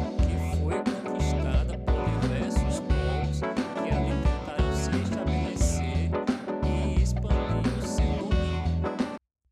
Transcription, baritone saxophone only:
2.90 3.17 F#4 loud
3.43 3.59 E4 medium
3.57 3.72 D4 loud
3.75 3.85 D4 medium
4.10 4.22 C#4 loud
4.25 4.36 D4 loud
4.58 4.86 F#4 loud
8.31 8.59 F#4 loud
8.84 9.00 E4 medium
8.99 9.14 D4 loud

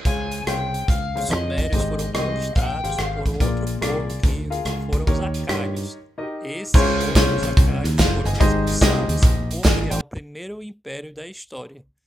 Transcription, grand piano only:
0.05 0.71 C#3 soft
0.05 0.40 G#4 medium
0.05 0.40 C5 medium
0.05 0.40 C#5 medium
0.05 0.40 F5 medium
0.47 0.95 G#4 medium
0.47 0.95 C5 soft
0.47 0.95 C#5 medium
0.47 0.95 F5 medium
1.16 1.61 G#4 medium
1.16 1.61 C5 soft
1.16 1.61 C#5 medium
1.16 1.61 F5 medium
1.73 2.38 G#2 medium
1.73 2.07 G4 medium
1.73 2.07 G#4 medium
1.73 2.07 C5 medium
1.73 2.08 D#5 medium
2.15 2.62 G4 medium
2.15 2.62 G#4 medium
2.15 2.62 C5 medium
2.15 2.63 D#5 medium
2.83 3.29 G4 medium
2.83 3.29 G#4 soft
2.83 3.29 C5 medium
2.83 3.29 F5 medium
3.40 4.05 A#2 medium
3.40 3.74 F4 medium
3.40 3.74 G#4 medium
3.40 3.75 A#4 medium
3.40 3.75 D5 medium
3.81 4.29 F4 medium
3.81 4.30 G#4 medium
3.81 4.30 A#4 medium
3.81 4.30 D5 medium
4.50 4.96 F4 medium
4.50 4.96 G#4 medium
4.50 4.96 A#4 medium
4.50 4.96 F5 medium
5.07 5.72 D#3 medium
5.07 5.41 D#4 medium
5.07 5.41 G4 medium
5.07 5.42 A#4 medium
5.07 5.42 C#5 medium
5.48 5.96 D#4 medium
5.48 5.97 G4 medium
5.48 5.97 A#4 medium
5.48 5.97 C#5 medium
6.18 6.63 D#4 medium
6.18 6.22 F#4 soft
6.18 6.63 A#4 medium
6.18 6.63 D#5 medium
6.23 6.65 G4 medium
6.74 7.39 C#3 medium
6.74 7.08 C#4 medium
6.74 6.81 E4 medium
6.74 7.08 G#4 medium
6.74 7.08 C5 medium
6.74 7.09 C#5 loud
6.80 7.11 F4 medium
7.16 7.83 C#4 medium
7.16 7.83 F4 medium
7.16 7.83 G#4 medium
7.16 7.83 C5 medium
7.16 7.83 C#5 medium
7.98 8.24 C5 medium
7.98 8.24 F5 medium
8.25 8.39 D#5 medium
8.25 8.65 G#5 medium
8.40 9.04 G#2 medium
8.40 8.74 D#4 medium
8.40 8.74 G4 medium
8.40 8.74 G#4 medium
8.40 8.74 C5 medium
8.40 8.74 D#5 loud
8.81 9.49 D#4 medium
8.81 9.49 G4 medium
8.81 9.49 G#4 medium
8.81 8.88 A#4 medium
8.81 9.49 D#5 loud
8.87 9.51 C5 medium
9.64 9.90 D#5 medium
9.64 9.90 G#5 medium
9.90 10.01 C5 medium
9.90 10.01 G5 medium

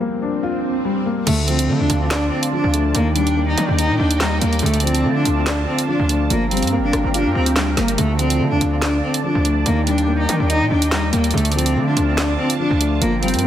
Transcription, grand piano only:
0.00 0.64 F3 medium
0.00 0.83 G3 medium
0.00 1.04 A#3 medium
0.22 1.27 D4 medium
0.43 1.27 F4 loud
0.85 1.27 G3 medium
1.06 1.27 A#3 medium
1.27 2.32 D3 loud
1.48 2.51 F3 medium
1.69 2.72 A3 medium
1.90 2.95 D4 medium
2.11 2.95 D5 loud
2.52 2.95 F3 medium
2.74 2.95 A3 medium
2.95 4.00 D#3 loud
3.16 4.19 G3 medium
3.37 4.40 A#3 medium
3.58 4.62 D4 medium
3.79 4.63 D#4 medium
4.21 4.63 G3 medium
4.41 4.62 A#3 medium
4.63 5.67 D3 medium
4.83 5.87 F3 medium
5.05 6.08 A3 medium
5.25 6.30 D4 medium
5.46 6.30 D5 loud
5.88 6.29 F3 medium
6.09 6.30 A3 medium
6.30 7.35 F3 medium
6.51 7.55 G3 medium
6.72 7.76 A#3 medium
6.93 7.98 D4 medium
7.14 7.98 F4 loud
7.56 7.98 G3 medium
7.77 7.98 A#3 medium
7.98 9.03 D3 loud
8.19 9.22 F3 medium
8.40 9.43 A3 medium
8.61 9.66 D4 medium
8.82 9.66 D5 loud
9.24 9.66 F3 medium
9.45 9.66 A3 medium
9.66 10.71 D#3 loud
9.87 10.90 G3 medium
10.08 11.11 A#3 medium
10.29 11.34 D4 medium
10.50 11.34 D#4 loud
10.92 11.34 G3 medium
11.13 11.34 A#3 medium
11.34 12.39 D3 medium
11.55 12.58 F3 medium
11.76 12.79 A3 medium
11.97 13.02 D4 medium
12.18 13.02 D5 loud
12.60 13.00 F3 medium
12.80 13.01 A3 medium
13.02 13.47 F3 loud
13.22 13.47 G3 medium
13.43 13.47 A#3 medium

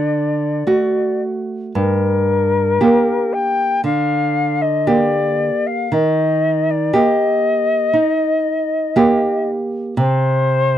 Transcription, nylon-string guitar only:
0.00 0.62 D3 soft
0.67 1.71 A3 soft
0.67 1.72 F#4 soft
1.75 2.78 G2 soft
2.81 3.80 A#3 soft
2.81 3.80 G4 soft
3.84 5.50 D3 soft
4.87 5.88 A#3 soft
4.87 5.88 G4 soft
5.92 6.91 D#3 soft
6.93 7.91 A#3 soft
6.93 7.91 G4 soft
7.93 9.58 D#4 soft
8.96 9.94 A#3 soft
8.96 9.94 G4 soft
9.97 10.77 C3 soft

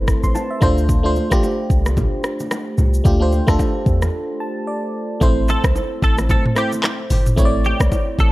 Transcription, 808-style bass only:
0.00 0.16 G1 loud
0.23 0.33 A1 medium
0.62 1.20 D2 medium
1.32 1.41 A1 medium
1.70 2.06 C2 medium
2.78 3.01 C2 loud
3.05 3.41 D2 loud
3.48 3.57 D2 medium
3.86 4.09 E2 medium
5.21 5.57 A1 loud
5.64 5.73 C2 medium
6.02 6.38 A1 medium
7.11 7.33 G1 loud
7.38 7.73 A1 loud
7.80 7.90 C2 medium
8.19 8.31 A1 medium

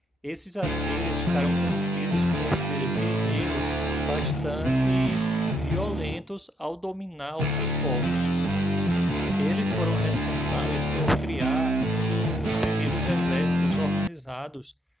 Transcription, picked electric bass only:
0.64 1.23 D1 medium
1.27 1.66 F1 medium
1.69 2.09 G1 medium
2.11 2.31 F1 medium
2.34 2.53 D1 medium
2.54 2.94 G1 medium
2.97 3.36 A1 medium
3.39 4.20 D1 medium
4.25 4.64 D1 medium
4.66 5.05 C2 medium
5.09 5.48 A1 medium
5.52 5.71 D1 medium
5.73 6.12 D1 medium
7.41 8.00 D1 medium
8.04 8.43 F1 medium
8.46 8.85 G1 medium
8.89 9.08 F1 loud
9.10 9.29 D1 medium
9.31 9.70 G1 medium
9.72 10.11 A1 medium
10.15 10.95 D1 medium
10.99 11.38 D1 medium
11.41 11.80 C2 medium
11.83 12.22 A1 medium
12.26 12.45 D1 medium
12.47 12.85 A1 medium
12.88 13.07 D1 medium
13.09 13.67 F1 medium
13.71 14.07 G1 medium

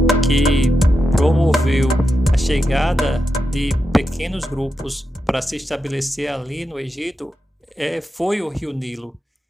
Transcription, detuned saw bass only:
0.00 0.44 E1 medium
0.46 1.17 E1 medium
1.18 1.71 D2 loud
1.72 2.25 B1 medium
2.27 3.34 E1 medium
3.35 4.06 E1 medium
4.07 4.60 E1 medium
4.61 5.14 E1 medium
5.15 6.23 E1 medium
6.24 6.95 E1 medium
6.96 8.03 G1 medium

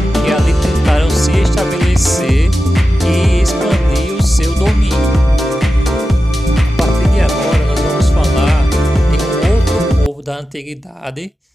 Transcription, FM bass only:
0.00 0.24 A1 medium
0.38 0.72 D2 loud
0.75 1.07 D2 loud
1.10 1.43 D2 loud
1.46 1.56 A1 loud
1.81 2.14 F2 medium
2.29 2.62 F2 loud
2.65 2.97 F2 loud
3.00 3.33 F2 loud
3.37 3.46 C2 loud
3.72 4.05 C2 medium
4.19 4.52 C2 loud
4.56 4.88 C2 loud
4.91 5.24 C2 loud
5.27 5.37 G1 loud
5.62 5.95 C2 medium
6.10 6.43 A1 loud
6.46 6.78 A1 loud
6.81 7.14 A1 medium
7.18 7.27 E2 medium
7.53 7.86 A1 medium
8.00 8.33 D2 loud
8.37 8.69 D2 loud
8.72 9.05 D2 loud
9.08 9.18 A1 loud
9.43 9.76 F2 medium
9.91 10.06 F2 loud

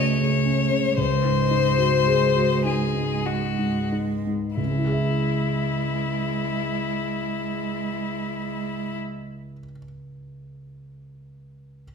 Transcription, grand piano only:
0.00 0.94 C#2 soft
0.00 0.20 C#3 soft
0.00 0.46 C#4 soft
0.00 1.01 F#4 soft
0.00 1.00 A4 soft
0.20 0.62 C#3 soft
0.46 0.87 C#4 soft
0.71 0.98 C#3 soft
0.98 4.54 C#2 soft
1.24 1.68 G#2 soft
1.51 1.95 D#4 soft
1.78 2.24 F#4 soft
2.07 2.53 G#4 soft
2.36 2.83 F#4 soft
2.65 3.14 D#4 soft
2.95 3.45 G#2 soft
3.26 3.79 D#4 soft
3.59 4.13 G#2 soft
3.92 4.45 D#4 soft
4.27 4.58 G#2 soft
4.57 9.51 C#2 soft
4.65 9.58 C#3 soft
4.71 9.65 C#4 soft
4.79 9.72 E4 soft
4.85 9.79 G#4 soft
4.92 9.84 E5 soft

